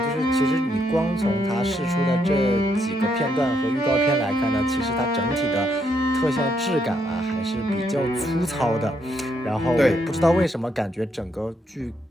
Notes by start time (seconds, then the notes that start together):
Already playing: A#3
0.16 C4
0.69 A3
1.21 G3
1.73 F3
2.25 G3
2.76 A3
3.01 A#3
3.26 C4
3.77 D4
4.27 C4
4.80 A#3
5.31 D4
5.83 C4
6.36 A#3
6.88 A3
7.69 G3
7.95 B2
8.21 E3
8.49 D3
9.01 C3
9.55 E3
10.11 F2 E3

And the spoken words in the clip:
就是其实你光从他试出的这几个片段和预告片来看呢，其实它整体的特效质感啊还是比较粗糙的。然后不知道为什么感觉整个剧。